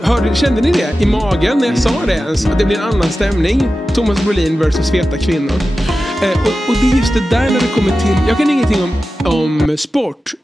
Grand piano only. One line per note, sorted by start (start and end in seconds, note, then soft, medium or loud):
0.00 0.17 F#3 medium
0.00 0.17 G#3 medium
0.00 0.17 C#4 medium
0.00 1.33 E4 medium
0.00 0.24 F4 medium
0.17 1.18 F#3 medium
0.17 1.18 G#3 medium
0.17 1.18 C#4 medium
0.17 0.26 D#4 medium
0.24 1.22 F4 medium
1.31 2.32 F#3 medium
1.31 2.32 A#3 medium
1.31 2.32 C#4 medium
1.31 2.33 D#4 medium
2.45 3.46 F#3 medium
2.45 3.46 A#3 medium
2.45 3.46 C#4 medium
2.45 3.47 D#4 loud
3.60 4.61 F3 medium
3.60 4.61 G#3 medium
3.60 4.61 C4 medium
3.60 4.61 D#4 medium
4.74 5.75 F3 medium
4.74 5.75 G#3 medium
4.74 5.75 C4 medium
4.74 5.75 D#4 medium
5.88 6.89 F3 medium
5.88 6.89 G#3 medium
5.88 6.90 C4 medium
5.88 6.90 D#4 medium
7.31 7.88 F3 medium
7.31 7.88 G#3 medium
7.31 7.89 C4 medium
7.31 7.89 D#4 medium
7.88 8.89 F#3 medium
7.88 8.89 A#3 medium
7.88 8.89 C#4 medium
7.88 8.90 F5 medium
9.60 9.66 F#3 medium
9.60 9.66 A#3 medium
9.60 9.66 C#4 medium
9.60 9.66 F4 loud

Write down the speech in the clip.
Hörde, kände ni det i magen när jag sa det ens? Att det blir en annan stämning. Thomas Brolin versus feta kvinnor. Eh, och, och det är just det där när det kommer till, jag kan ingenting om, om sport.